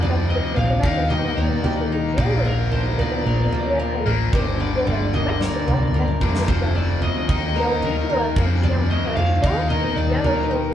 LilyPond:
<<
  \new Staff \with { instrumentName = "Lead electric guitar" } { \time 4/4 \key ees \lydian \tempo 4 = 112 d''8 ees''8 f''8 f''8 ees''8 d''4 r8 | d''8 bes'8 c''8 d''2 r8 | c''8 d''4 ees''8 d''4. r8 | c''8 d''8 ees''8 ees''8 c''8 bes'4 r8 |
d''8 ees''8 f''8 f''8 ees''8 d''4 r8 | }
  \new Staff \with { instrumentName = "Steel-string acoustic guitar" } { \time 4/4 \key ees \lydian f8 c'8 f8 ees8 g'8 bes8 g'8 ees'8 | bes,8 d8 f8 bes8 bes'8 bes8 bes'8 d'8 | g,8 d8 g8 bes8 bes'8 bes8 bes'8 d'8 | f8 a8 a8 ees8 bes'8 g8 bes'8 f8 |
f8 a8 a8 ees8 bes'8 g8 bes'8 g'8 | }
  \new Staff \with { instrumentName = "Overdriven electric guitar" } { \clef bass \time 4/4 \key ees \lydian <f, c f>4. <ees bes ees'>2~ <ees bes ees'>8 | <bes, f bes>2.~ <bes, f bes>8 <bes, f bes>8 | <g, d g>2.~ <g, d g>8 <g, d g>8 | <f, c f>4. <ees bes ees'>2 <f, c f>8~ |
<f, c f>4. <ees bes ees'>2~ <ees bes ees'>8 | }
  \new Staff \with { instrumentName = "Picked electric bass" } { \clef bass \time 4/4 \key ees \lydian f,4 bes,,8 ees,4 ees,8 r4 | bes,,2 bes,,8 r4 a,,8 | g,,4 g,,4. c,8 d,8 f,8 | f,,4. ees,2 f,8~ |
f,4 f,8 ees,4 ees,8 r4 | }
  \new DrumStaff \with { instrumentName = "Drums" } \drummode { \time 4/4 tomfh4 tomfh8 <bd tomfh>8 toml4 <tomfh toml>4 | <bd tomfh>4 tomfh8 tomfh8 r8 tomfh8 r4 | <bd tomfh>4 tomfh8 tomfh8 sn8 tomfh8 tommh16 toml16 bd16 sn16 | <bd tomfh>4 tomfh8 <bd tomfh>8 r8 tomfh8 r8 bd8 |
tomfh4 tomfh8 <bd tomfh>8 toml4 <tomfh toml>4 | }
>>